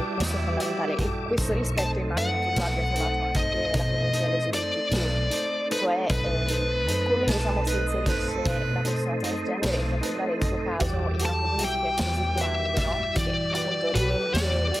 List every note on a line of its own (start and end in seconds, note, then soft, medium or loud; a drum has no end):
0.00 1.34 G3 medium
0.00 0.18 D4 medium
0.00 1.34 E4 medium
0.00 0.10 B4 medium
0.00 1.34 D5 medium
0.18 0.56 E2 medium
0.18 0.58 E4 medium
0.18 0.49 F#4 medium
0.18 0.49 G4 soft
0.18 0.49 D5 medium
0.18 snare medium
0.18 closed hi-hat medium
0.57 0.98 E4 medium
0.57 0.88 F#4 medium
0.57 0.89 G4 soft
0.57 0.89 D5 medium
0.57 closed hi-hat soft
0.98 1.28 F#4 medium
0.98 1.28 G4 soft
0.98 1.29 A4 medium
0.98 kick medium
0.98 closed hi-hat soft
1.37 2.18 B1 medium
1.37 1.77 A#3 soft
1.37 1.68 D#4 medium
1.37 1.77 E4 soft
1.37 1.68 A4 medium
1.37 1.69 C5 medium
1.37 1.77 C#5 soft
1.37 kick medium
1.37 closed hi-hat medium
1.75 6.05 A3 medium
1.75 6.05 C4 medium
1.75 6.05 D#4 medium
1.75 2.07 D#4 soft
1.75 2.08 A4 soft
1.75 1.89 A5 medium
1.75 closed hi-hat soft
1.80 2.08 C5 medium
2.16 2.53 F#2 medium
2.16 2.46 D#4 soft
2.16 2.46 A4 soft
2.16 2.47 B4 soft
2.16 3.39 F#5 medium
2.16 closed hi-hat soft
2.56 3.70 B1 medium
2.56 2.86 D#4 soft
2.56 2.86 A4 soft
2.56 2.87 B4 soft
2.56 snare medium
2.56 closed hi-hat medium
2.96 3.25 D#4 soft
2.96 3.26 A4 soft
2.96 3.26 C5 soft
2.96 closed hi-hat soft
3.34 3.65 D#4 soft
3.34 3.65 A4 soft
3.34 3.65 C5 soft
3.34 4.50 D#5 medium
3.34 kick medium
3.34 closed hi-hat medium
3.73 4.53 B2 medium
3.73 4.03 D#4 soft
3.73 4.04 A4 soft
3.73 4.04 C5 soft
3.73 kick medium
3.73 closed hi-hat medium
4.13 4.43 D#4 soft
4.13 4.43 A4 soft
4.13 4.44 C5 soft
4.13 closed hi-hat soft
4.53 4.71 F#2 medium
4.53 4.82 D#4 soft
4.53 4.83 A4 soft
4.53 4.83 C5 soft
4.53 5.67 D5 medium
4.53 closed hi-hat medium
4.91 5.28 B1 medium
4.91 5.21 D#4 soft
4.91 5.21 A4 soft
4.91 5.22 B4 soft
4.91 snare medium
4.91 closed hi-hat medium
5.30 5.60 D#4 soft
5.30 5.61 A4 soft
5.30 5.61 C5 medium
5.30 closed hi-hat medium
5.71 6.00 D#4 soft
5.71 6.00 A4 soft
5.71 5.83 B4 medium
5.71 6.01 C5 medium
5.71 closed hi-hat soft
6.09 6.89 B1 medium
6.09 10.76 A3 medium
6.09 10.77 C4 medium
6.09 10.77 D#4 medium
6.09 6.40 D#4 medium
6.09 6.40 A4 medium
6.09 7.63 B4 medium
6.09 6.41 B4 medium
6.09 kick medium
6.09 closed hi-hat medium
6.48 6.79 D#4 soft
6.48 6.79 A4 soft
6.48 6.80 C5 medium
6.48 closed hi-hat medium
6.88 7.25 F#2 medium
6.88 7.18 D#4 soft
6.88 7.18 A4 soft
6.88 7.19 C5 medium
6.88 closed hi-hat medium
7.27 8.41 B1 medium
7.27 7.57 D#4 medium
7.27 7.57 A4 medium
7.27 7.58 B4 medium
7.27 7.66 A5 medium
7.27 snare medium
7.27 closed hi-hat medium
7.66 7.96 D#4 medium
7.66 7.96 A4 medium
7.66 7.89 B4 medium
7.66 7.97 B4 medium
7.66 closed hi-hat soft
7.88 8.05 D#5 medium
8.06 8.36 D#4 medium
8.06 8.36 A4 soft
8.06 8.29 B4 medium
8.06 8.36 C5 medium
8.06 kick medium
8.06 snare soft
8.06 closed hi-hat soft
8.28 8.45 A4 medium
8.45 9.24 B2 medium
8.45 8.75 D#4 medium
8.45 8.75 A4 medium
8.45 8.84 B4 medium
8.45 8.76 C5 medium
8.45 kick medium
8.45 closed hi-hat medium
8.85 9.14 D#4 medium
8.85 9.15 A4 soft
8.85 9.15 C5 medium
8.85 closed hi-hat soft
9.23 9.42 F#2 medium
9.23 9.53 D#4 soft
9.23 9.53 A4 soft
9.23 9.54 D#5 medium
9.23 closed hi-hat soft
9.62 10.00 B1 medium
9.62 9.92 D#4 medium
9.62 9.92 A4 medium
9.62 9.92 C5 medium
9.62 snare medium
9.62 closed hi-hat medium
10.01 10.31 D#4 medium
10.01 10.32 A4 medium
10.01 10.32 B4 medium
10.01 closed hi-hat soft
10.40 10.70 D#4 medium
10.40 10.71 A4 medium
10.40 10.72 D#5 medium
10.40 kick medium
10.40 closed hi-hat soft
10.79 11.60 E2 medium
10.79 14.79 G3 medium
10.79 14.79 E4 medium
10.79 11.09 F#4 medium
10.79 11.10 G4 medium
10.79 14.79 D5 medium
10.79 11.11 D5 medium
10.79 kick medium
10.79 closed hi-hat medium
11.19 11.49 F#4 soft
11.19 11.50 G4 soft
11.19 11.50 A4 medium
11.19 closed hi-hat medium
11.25 11.63 A5 medium
11.58 11.96 B1 medium
11.58 11.88 F#4 soft
11.58 11.89 G4 soft
11.58 11.89 E5 medium
11.58 closed hi-hat medium
11.64 12.43 G5 medium
11.97 13.13 E2 medium
11.97 12.27 F#4 soft
11.97 12.28 G4 soft
11.97 12.28 D5 soft
11.97 snare medium
11.97 closed hi-hat medium
12.36 12.67 F#4 soft
12.36 12.67 G4 soft
12.36 12.67 B4 medium
12.36 closed hi-hat medium
12.41 12.78 E5 medium
12.75 13.06 F#4 soft
12.75 13.06 G4 soft
12.75 13.07 D5 medium
12.75 13.17 E5 medium
12.75 kick medium
12.75 snare soft
12.75 closed hi-hat medium
13.14 13.96 E3 medium
13.14 13.45 F#4 soft
13.14 13.45 G4 soft
13.14 13.46 D5 soft
13.14 13.53 D5 medium
13.14 kick medium
13.14 closed hi-hat medium
13.54 13.84 F#4 soft
13.54 13.84 G4 soft
13.54 13.85 B4 medium
13.54 13.95 D5 medium
13.54 closed hi-hat soft
13.93 14.13 B1 medium
13.93 14.23 F#4 soft
13.93 14.24 G4 soft
13.93 14.24 A4 soft
13.93 14.31 B4 medium
13.93 closed hi-hat medium
14.32 14.70 E2 medium
14.32 14.62 F#4 soft
14.32 14.63 G4 soft
14.32 14.79 D5 medium
14.32 14.64 D5 soft
14.32 closed hi-hat medium
14.36 snare medium
14.71 14.79 F#4 soft
14.71 14.79 G4 soft
14.71 14.79 D5 soft
14.71 closed hi-hat medium